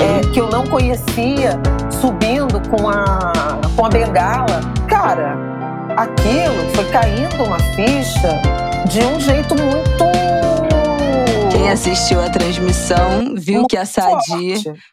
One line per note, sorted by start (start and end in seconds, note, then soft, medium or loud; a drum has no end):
0.00 0.15 E1 loud
0.00 3.87 C#3 medium
0.00 0.19 E3 medium
0.00 1.61 E3 medium
0.00 1.61 G#3 medium
0.00 1.62 B3 medium
0.00 1.32 C#4 medium
0.00 1.32 E4 medium
0.00 3.87 E4 medium
0.00 0.76 G#4 medium
0.00 1.33 G#4 medium
0.00 1.33 B4 medium
0.09 closed hi-hat medium
0.23 0.44 E1 loud
0.23 kick medium
0.23 closed hi-hat medium
0.23 tambourine soft
0.38 closed hi-hat soft
0.51 0.72 E1 loud
0.51 closed hi-hat medium
0.51 tambourine soft
0.66 closed hi-hat medium
0.80 1.00 E1 loud
0.80 kick loud
0.80 closed hi-hat medium
0.80 tambourine medium
0.94 closed hi-hat medium
1.08 1.29 E1 loud
1.08 snare loud
1.08 closed hi-hat medium
1.08 tambourine medium
1.23 closed hi-hat medium
1.36 1.65 E1 medium
1.36 1.62 C#4 medium
1.36 1.63 E4 medium
1.36 1.65 G#4 medium
1.36 1.65 B4 medium
1.36 open hi-hat medium
1.36 tambourine soft
1.51 closed hi-hat medium
1.63 1.85 A1 loud
1.63 2.46 A2 medium
1.63 3.89 E3 medium
1.63 5.01 A3 medium
1.63 3.87 C#4 medium
1.63 3.87 E4 medium
1.63 3.89 A4 medium
1.63 3.87 A4 medium
1.63 3.88 C#5 medium
1.63 kick loud
1.63 closed hi-hat medium
1.63 tambourine soft
1.79 closed hi-hat medium
1.93 2.14 A1 loud
1.93 closed hi-hat medium
1.93 tambourine soft
2.07 closed hi-hat medium
2.21 2.42 A1 loud
2.21 snare loud
2.21 closed hi-hat medium
2.21 tambourine medium
2.36 closed hi-hat medium
2.50 2.70 A1 loud
2.50 kick medium
2.50 closed hi-hat medium
2.64 closed hi-hat soft
2.78 2.98 A1 loud
2.78 closed hi-hat medium
2.78 tambourine soft
2.92 closed hi-hat medium
3.06 3.27 A1 loud
3.06 kick medium
3.06 closed hi-hat medium
3.06 tambourine soft
3.21 closed hi-hat medium
3.35 3.55 A1 loud
3.35 snare loud
3.35 closed hi-hat medium
3.35 tambourine medium
3.49 closed hi-hat medium
3.63 3.83 A1 medium
3.63 kick medium
3.63 open hi-hat medium
3.63 tambourine soft
3.78 closed hi-hat medium
3.90 4.12 B1 loud
3.90 4.72 B2 medium
3.90 5.03 D#3 medium
3.90 5.03 F#3 medium
3.90 5.03 B3 medium
3.90 5.02 D#4 medium
3.90 5.02 F#4 medium
3.90 5.03 F#4 medium
3.90 5.02 A4 medium
3.90 5.03 B4 medium
3.90 kick loud
3.90 closed hi-hat medium
4.06 closed hi-hat medium
4.19 4.40 B1 loud
4.19 closed hi-hat medium
4.19 tambourine medium
4.34 closed hi-hat soft
4.48 4.68 B1 loud
4.48 snare loud
4.48 closed hi-hat medium
4.48 tambourine medium
4.62 closed hi-hat medium
4.76 4.96 B1 medium
4.76 kick medium
4.76 closed hi-hat medium
4.76 tambourine soft
4.91 closed hi-hat soft
5.03 5.85 C3 medium
5.03 6.17 E3 medium
5.03 6.17 G3 medium
5.03 6.17 A#3 medium
5.03 6.17 C4 medium
5.03 5.59 E4 medium
5.03 5.60 G4 medium
5.03 6.17 G4 medium
5.03 5.60 A#4 medium
5.03 5.61 C5 medium
5.61 5.88 A#4 medium
5.61 5.88 G5 medium
5.89 6.03 G4 medium
5.89 6.03 E5 medium
6.04 6.15 E4 medium
6.04 6.17 C5 medium
6.16 6.38 F1 loud
6.16 8.42 C3 medium
6.16 12.93 F3 medium
6.16 10.66 A3 medium
6.16 8.39 C4 medium
6.16 12.93 C4 medium
6.16 8.40 E4 medium
6.16 8.40 F4 medium
6.16 6.24 G4 soft
6.16 8.41 C5 medium
6.16 6.46 C5 medium
6.16 8.42 E5 medium
6.16 kick loud
6.16 closed hi-hat medium
6.16 crash loud
6.25 8.43 A4 medium
6.32 closed hi-hat medium
6.46 6.66 F1 loud
6.46 6.99 C5 medium
6.46 closed hi-hat medium
6.46 tambourine medium
6.60 closed hi-hat medium
6.74 6.95 F1 loud
6.74 snare loud
6.74 closed hi-hat medium
6.74 tambourine medium
6.88 closed hi-hat medium
7.02 7.23 F1 medium
7.02 7.32 D5 medium
7.02 kick medium
7.02 closed hi-hat medium
7.02 tambourine soft
7.17 closed hi-hat soft
7.31 7.51 F1 loud
7.31 8.12 E5 loud
7.31 closed hi-hat loud
7.31 tambourine soft
7.45 closed hi-hat medium
7.59 7.80 F1 loud
7.59 kick loud
7.59 closed hi-hat medium
7.59 tambourine soft
7.73 closed hi-hat medium
7.87 8.08 F1 loud
7.87 snare loud
7.87 closed hi-hat medium
7.87 tambourine medium
8.02 closed hi-hat medium
8.16 8.36 F1 loud
8.16 8.43 G5 loud
8.16 kick loud
8.16 open hi-hat medium
8.16 tambourine medium
8.30 closed hi-hat medium
8.43 8.65 F1 loud
8.43 10.68 C3 medium
8.43 10.38 C4 medium
8.43 10.38 D4 medium
8.43 10.68 D4 medium
8.43 10.38 F4 medium
8.43 10.38 A4 medium
8.43 10.39 C5 medium
8.43 8.72 F5 loud
8.43 kick loud
8.43 closed hi-hat medium
8.58 closed hi-hat medium
8.72 8.93 F1 loud
8.72 8.81 F5 loud
8.72 closed hi-hat medium
8.72 tambourine soft
8.87 closed hi-hat medium
9.01 9.21 F1 loud
9.01 9.22 E5 loud
9.01 snare loud
9.01 closed hi-hat medium
9.01 tambourine medium
9.15 closed hi-hat medium
9.23 9.29 E5 medium
9.29 9.49 F1 loud
9.29 9.59 D5 medium
9.29 kick medium
9.29 closed hi-hat medium
9.29 tambourine soft
9.43 closed hi-hat soft
9.57 9.78 F1 loud
9.57 10.39 C5 medium
9.57 closed hi-hat medium
9.57 tambourine soft
9.71 closed hi-hat medium
9.86 10.06 F1 loud
9.86 kick loud
9.86 closed hi-hat medium
9.86 tambourine medium
10.00 closed hi-hat medium
10.14 10.34 F1 loud
10.14 snare loud
10.14 closed hi-hat medium
10.14 tambourine medium
10.28 closed hi-hat medium
10.41 10.63 F1 loud
10.41 10.70 C4 medium
10.41 10.68 D4 medium
10.41 10.69 F4 medium
10.41 10.71 A4 medium
10.41 10.70 D5 medium
10.41 open hi-hat medium
10.41 tambourine soft
10.57 closed hi-hat medium
10.69 10.91 A#1 loud
10.69 11.51 A#2 medium
10.69 12.95 D3 medium
10.69 12.92 A#3 medium
10.69 13.21 A#3 medium
10.69 12.92 D4 medium
10.69 12.93 F4 medium
10.69 12.95 A#4 medium
10.69 12.93 A#4 medium
10.69 12.93 D5 medium
10.69 11.00 D5 loud
10.69 kick loud
10.69 closed hi-hat medium
10.69 tambourine soft
10.85 closed hi-hat medium
10.99 11.19 A#1 loud
10.99 11.52 E5 loud
10.99 closed hi-hat medium
10.99 tambourine medium
11.13 closed hi-hat medium
11.27 11.47 A#1 loud
11.27 snare loud
11.27 closed hi-hat medium
11.27 tambourine medium
11.41 closed hi-hat medium
11.55 11.76 A#1 loud
11.55 kick medium
11.55 closed hi-hat medium
11.70 closed hi-hat soft
11.84 12.04 A#1 loud
11.84 12.41 F5 loud
11.84 closed hi-hat medium
11.84 tambourine medium
11.98 closed hi-hat medium
12.12 12.32 A#1 loud
12.12 kick loud
12.12 closed hi-hat medium
12.12 tambourine medium
12.26 closed hi-hat medium
12.40 12.61 A#1 loud
12.40 12.99 D5 medium
12.40 snare loud
12.40 closed hi-hat medium
12.40 tambourine medium
12.55 closed hi-hat medium
12.69 12.97 A#1 medium
12.69 kick loud
12.69 open hi-hat medium
12.69 tambourine soft
12.83 closed hi-hat medium
12.96 13.17 C2 loud
12.96 13.21 C3 medium
12.96 13.21 G3 medium
12.96 13.21 C4 medium
12.96 13.21 E4 medium
12.96 13.21 G4 medium
12.96 13.21 A#4 medium
12.96 13.21 C5 loud
12.96 13.21 C5 medium
12.96 13.21 E5 medium
12.96 kick loud
12.96 closed hi-hat medium
12.96 tambourine soft
13.11 closed hi-hat medium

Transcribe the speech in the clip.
É, que eu não conhecia, subindo com a, com a bengala. Cara, aquilo foi caindo uma ficha de um jeito muito. Quem assistiu a transmissão viu muito que a Sadi, forte.